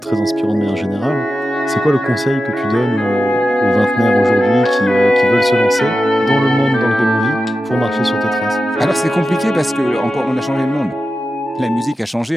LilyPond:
<<
  \new Staff \with { instrumentName = "Flute" } { \time 3/4 \key cis \minor \tempo 4 = 61 e''16 cis''16 e''16 cis''16 e''16 cis''16 e''16 cis''16 e''16 cis''16 e''16 cis''16 | eis''16 gis''16 eis''16 gis''16 eis''16 gis''16 eis''16 gis''16 eis''16 gis''16 eis''16 gis''16 | fis''16 a''16 fis''16 a''16 g''16 a''16 g''16 a''16 fis''16 gis''16 fis''16 gis''16 | e''16 cis''16 e''16 cis''16 fis''8 e''8 gis''8 a''8 | }
  \new Staff \with { instrumentName = "Oboe" } { \time 3/4 \key cis \minor r4 fis'4 e'8 fis'16 a'16 | gis'4. a'16 cis''16 b'4 | a'4 g'8. r16 dis'4 | cis'2 r4 | }
  \new Staff \with { instrumentName = "Clarinet" } { \time 3/4 \key cis \minor e'16 cis'16 e'16 cis'16 e'16 cis'16 e'16 cis'16 e'16 cis'16 e'16 cis'16 | b16 cis'16 b16 cis'16 b16 cis'16 b16 cis'16 b16 cis'16 b16 cis'16 | a16 cis'16 a16 cis'16 a16 cis'16 a16 cis'16 a16 bis16 a16 bis16 | e'16 cis'16 e'16 cis'16 e'16 cis'16 e'16 cis'16 e'16 cis'16 e'16 cis'16 | }
  \new Staff \with { instrumentName = "French horn" } { \time 3/4 \key cis \minor e'8 b8 cis'4 cis'4 | gis8 b2~ b8 | cis'8 b8 a4. r8 | gis2~ gis8 r8 | }
  \new Staff \with { instrumentName = "Bassoon" } { \clef bass \time 3/4 \key cis \minor cis4 cis4 cis4 | b,4 b,4 b,4 | a,4 a,4 gis,4 | cis4 cis4 cis4 | }
>>